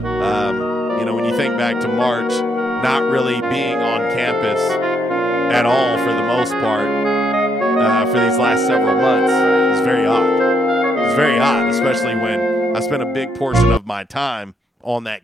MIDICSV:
0, 0, Header, 1, 10, 480
1, 0, Start_track
1, 0, Tempo, 562852
1, 32, Time_signature, 6, 3, 24, 8
1, 4351, Tempo, 556586
1, 8671, Tempo, 570342
1, 11753, End_track
2, 0, Start_track
2, 0, Title_t, "Flute"
2, 0, Program_c, 0, 73
2, 32, Note_on_c, 0, 82, 45
2, 1445, Note_off_c, 0, 82, 0
2, 1477, Note_on_c, 0, 78, 46
2, 2887, Note_off_c, 0, 78, 0
2, 2915, Note_on_c, 0, 77, 51
2, 5521, Note_off_c, 0, 77, 0
2, 5804, Note_on_c, 0, 77, 60
2, 6515, Note_on_c, 0, 78, 70
2, 6528, Note_off_c, 0, 77, 0
2, 8669, Note_on_c, 0, 77, 69
2, 8681, Note_off_c, 0, 78, 0
2, 11311, Note_off_c, 0, 77, 0
2, 11545, Note_on_c, 0, 77, 68
2, 11599, Note_off_c, 0, 77, 0
2, 11753, End_track
3, 0, Start_track
3, 0, Title_t, "Violin section"
3, 0, Program_c, 1, 48
3, 11551, Note_on_c, 1, 73, 60
3, 11753, Note_off_c, 1, 73, 0
3, 11753, End_track
4, 0, Start_track
4, 0, Title_t, "Cor anglais"
4, 0, Program_c, 2, 69
4, 36, Note_on_c, 2, 66, 59
4, 273, Note_on_c, 2, 70, 59
4, 285, Note_off_c, 2, 66, 0
4, 505, Note_off_c, 2, 70, 0
4, 510, Note_on_c, 2, 75, 52
4, 749, Note_off_c, 2, 75, 0
4, 761, Note_on_c, 2, 74, 60
4, 869, Note_off_c, 2, 74, 0
4, 1002, Note_on_c, 2, 74, 59
4, 1114, Note_off_c, 2, 74, 0
4, 1119, Note_on_c, 2, 71, 57
4, 1173, Note_off_c, 2, 71, 0
4, 1228, Note_on_c, 2, 70, 58
4, 1339, Note_off_c, 2, 70, 0
4, 1463, Note_on_c, 2, 70, 64
4, 1595, Note_on_c, 2, 71, 56
4, 1608, Note_off_c, 2, 70, 0
4, 1704, Note_off_c, 2, 71, 0
4, 1709, Note_on_c, 2, 73, 59
4, 1766, Note_off_c, 2, 73, 0
4, 1842, Note_on_c, 2, 70, 55
4, 1947, Note_off_c, 2, 70, 0
4, 1952, Note_on_c, 2, 71, 56
4, 2061, Note_off_c, 2, 71, 0
4, 2193, Note_on_c, 2, 70, 66
4, 2899, Note_off_c, 2, 70, 0
4, 2917, Note_on_c, 2, 65, 62
4, 3024, Note_off_c, 2, 65, 0
4, 3148, Note_on_c, 2, 68, 62
4, 3396, Note_on_c, 2, 70, 53
4, 3409, Note_off_c, 2, 68, 0
4, 3629, Note_off_c, 2, 70, 0
4, 3634, Note_on_c, 2, 69, 65
4, 3868, Note_off_c, 2, 69, 0
4, 3876, Note_on_c, 2, 69, 71
4, 3992, Note_off_c, 2, 69, 0
4, 4003, Note_on_c, 2, 66, 63
4, 4055, Note_off_c, 2, 66, 0
4, 4108, Note_on_c, 2, 65, 66
4, 4216, Note_off_c, 2, 65, 0
4, 4348, Note_on_c, 2, 65, 72
4, 4704, Note_off_c, 2, 65, 0
4, 4721, Note_on_c, 2, 68, 71
4, 4774, Note_off_c, 2, 68, 0
4, 4838, Note_on_c, 2, 66, 74
4, 5080, Note_on_c, 2, 65, 79
4, 5093, Note_off_c, 2, 66, 0
4, 5437, Note_off_c, 2, 65, 0
4, 5447, Note_on_c, 2, 66, 79
4, 5498, Note_off_c, 2, 66, 0
4, 5562, Note_on_c, 2, 68, 79
4, 5690, Note_on_c, 2, 66, 68
4, 5703, Note_off_c, 2, 68, 0
4, 5786, Note_off_c, 2, 66, 0
4, 5791, Note_on_c, 2, 65, 70
4, 6022, Note_off_c, 2, 65, 0
4, 6027, Note_on_c, 2, 68, 76
4, 6266, Note_off_c, 2, 68, 0
4, 6272, Note_on_c, 2, 75, 81
4, 6380, Note_off_c, 2, 75, 0
4, 6512, Note_on_c, 2, 73, 79
4, 6630, Note_off_c, 2, 73, 0
4, 6642, Note_on_c, 2, 75, 83
4, 6745, Note_off_c, 2, 75, 0
4, 6750, Note_on_c, 2, 73, 84
4, 6858, Note_off_c, 2, 73, 0
4, 6990, Note_on_c, 2, 70, 83
4, 7097, Note_off_c, 2, 70, 0
4, 7222, Note_on_c, 2, 70, 81
4, 7331, Note_off_c, 2, 70, 0
4, 7463, Note_on_c, 2, 72, 87
4, 7518, Note_off_c, 2, 72, 0
4, 7601, Note_on_c, 2, 73, 84
4, 7652, Note_off_c, 2, 73, 0
4, 7706, Note_on_c, 2, 72, 81
4, 7942, Note_off_c, 2, 72, 0
4, 7955, Note_on_c, 2, 70, 92
4, 8424, Note_off_c, 2, 70, 0
4, 8677, Note_on_c, 2, 69, 76
4, 8895, Note_off_c, 2, 69, 0
4, 8914, Note_on_c, 2, 72, 74
4, 9020, Note_off_c, 2, 72, 0
4, 9151, Note_on_c, 2, 77, 75
4, 9265, Note_off_c, 2, 77, 0
4, 9281, Note_on_c, 2, 73, 68
4, 9331, Note_off_c, 2, 73, 0
4, 9388, Note_on_c, 2, 75, 76
4, 9618, Note_off_c, 2, 75, 0
4, 9623, Note_on_c, 2, 73, 73
4, 9862, Note_on_c, 2, 70, 62
4, 9875, Note_off_c, 2, 73, 0
4, 10107, Note_on_c, 2, 72, 60
4, 10120, Note_off_c, 2, 70, 0
4, 10828, Note_off_c, 2, 72, 0
4, 11555, Note_on_c, 2, 65, 59
4, 11662, Note_off_c, 2, 65, 0
4, 11753, End_track
5, 0, Start_track
5, 0, Title_t, "Viola section"
5, 0, Program_c, 3, 48
5, 11551, Note_on_c, 3, 65, 58
5, 11753, Note_off_c, 3, 65, 0
5, 11753, End_track
6, 0, Start_track
6, 0, Title_t, "Clarinet"
6, 0, Program_c, 4, 71
6, 40, Note_on_c, 4, 66, 43
6, 761, Note_on_c, 4, 65, 37
6, 774, Note_off_c, 4, 66, 0
6, 1481, Note_off_c, 4, 65, 0
6, 1485, Note_on_c, 4, 66, 53
6, 2891, Note_off_c, 4, 66, 0
6, 2919, Note_on_c, 4, 61, 48
6, 3638, Note_on_c, 4, 63, 46
6, 3651, Note_off_c, 4, 61, 0
6, 4351, Note_off_c, 4, 63, 0
6, 4356, Note_on_c, 4, 61, 58
6, 6244, Note_off_c, 4, 61, 0
6, 6522, Note_on_c, 4, 58, 58
6, 7228, Note_on_c, 4, 60, 73
6, 7241, Note_off_c, 4, 58, 0
6, 9392, Note_on_c, 4, 58, 52
6, 9405, Note_off_c, 4, 60, 0
6, 10830, Note_off_c, 4, 58, 0
6, 10836, Note_on_c, 4, 57, 38
6, 10943, Note_off_c, 4, 57, 0
6, 11073, Note_on_c, 4, 60, 42
6, 11324, Note_on_c, 4, 65, 45
6, 11337, Note_off_c, 4, 60, 0
6, 11558, Note_off_c, 4, 65, 0
6, 11566, Note_on_c, 4, 61, 59
6, 11753, Note_off_c, 4, 61, 0
6, 11753, End_track
7, 0, Start_track
7, 0, Title_t, "French horn section"
7, 0, Program_c, 5, 60
7, 34, Note_on_c, 5, 58, 46
7, 38, Note_on_c, 5, 54, 44
7, 725, Note_off_c, 5, 54, 0
7, 764, Note_on_c, 5, 56, 36
7, 1472, Note_on_c, 5, 54, 47
7, 1483, Note_off_c, 5, 56, 0
7, 2883, Note_off_c, 5, 58, 0
7, 2884, Note_off_c, 5, 54, 0
7, 2907, Note_on_c, 5, 53, 52
7, 2911, Note_on_c, 5, 61, 44
7, 3628, Note_on_c, 5, 63, 50
7, 3631, Note_off_c, 5, 61, 0
7, 4333, Note_off_c, 5, 63, 0
7, 4341, Note_on_c, 5, 61, 58
7, 5646, Note_off_c, 5, 53, 0
7, 5793, Note_on_c, 5, 56, 59
7, 6499, Note_off_c, 5, 56, 0
7, 6509, Note_off_c, 5, 61, 0
7, 6510, Note_on_c, 5, 58, 51
7, 6511, Note_on_c, 5, 66, 61
7, 7227, Note_off_c, 5, 58, 0
7, 7227, Note_on_c, 5, 60, 70
7, 8657, Note_off_c, 5, 60, 0
7, 8667, Note_on_c, 5, 60, 62
7, 8669, Note_off_c, 5, 66, 0
7, 8672, Note_on_c, 5, 65, 59
7, 9349, Note_off_c, 5, 60, 0
7, 9352, Note_off_c, 5, 65, 0
7, 9386, Note_on_c, 5, 58, 46
7, 9387, Note_on_c, 5, 65, 49
7, 10088, Note_off_c, 5, 65, 0
7, 10098, Note_on_c, 5, 65, 51
7, 10099, Note_on_c, 5, 57, 49
7, 10104, Note_off_c, 5, 58, 0
7, 11285, Note_off_c, 5, 65, 0
7, 11310, Note_off_c, 5, 57, 0
7, 11552, Note_on_c, 5, 58, 55
7, 11554, Note_on_c, 5, 61, 54
7, 11753, Note_off_c, 5, 58, 0
7, 11753, Note_off_c, 5, 61, 0
7, 11753, End_track
8, 0, Start_track
8, 0, Title_t, "Bassoon"
8, 0, Program_c, 6, 70
8, 29, Note_on_c, 6, 51, 49
8, 758, Note_on_c, 6, 53, 50
8, 771, Note_off_c, 6, 51, 0
8, 1480, Note_on_c, 6, 51, 55
8, 1493, Note_off_c, 6, 53, 0
8, 2904, Note_off_c, 6, 51, 0
8, 2910, Note_on_c, 6, 46, 57
8, 3634, Note_on_c, 6, 48, 54
8, 3647, Note_off_c, 6, 46, 0
8, 4342, Note_off_c, 6, 48, 0
8, 4347, Note_on_c, 6, 46, 73
8, 5530, Note_off_c, 6, 46, 0
8, 5790, Note_on_c, 6, 49, 75
8, 6514, Note_on_c, 6, 54, 66
8, 6527, Note_off_c, 6, 49, 0
8, 7226, Note_on_c, 6, 51, 77
8, 7239, Note_off_c, 6, 54, 0
8, 9384, Note_on_c, 6, 49, 59
8, 9397, Note_off_c, 6, 51, 0
8, 10099, Note_off_c, 6, 49, 0
8, 10104, Note_on_c, 6, 53, 59
8, 11288, Note_off_c, 6, 53, 0
8, 11553, Note_on_c, 6, 58, 67
8, 11753, Note_off_c, 6, 58, 0
8, 11753, End_track
9, 0, Start_track
9, 0, Title_t, "Cello section"
9, 0, Program_c, 7, 48
9, 11548, Note_on_c, 7, 46, 64
9, 11753, Note_off_c, 7, 46, 0
9, 11753, End_track
10, 0, Start_track
10, 0, Title_t, "Double bass section"
10, 0, Program_c, 8, 48
10, 11548, Note_on_c, 8, 34, 73
10, 11753, Note_off_c, 8, 34, 0
10, 11753, End_track
0, 0, End_of_file